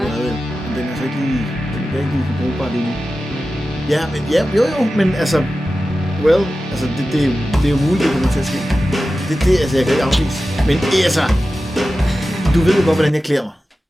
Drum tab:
HH |----------------|----------------|----------------|----------------|
SD |----------------|----------------|----------------|----------------|
BD |----------------|----------------|----------------|----------------|

HH |o-o-o-o-o-o-o-o-|o-o-o-o-o-o-o-o-|o-o-o-o-o-o-o-o-|
SD |----o-------o---|----o------oo---|----o-------o---|
BD |o-----o---o-----|o-----o---o-----|o-----o---o-----|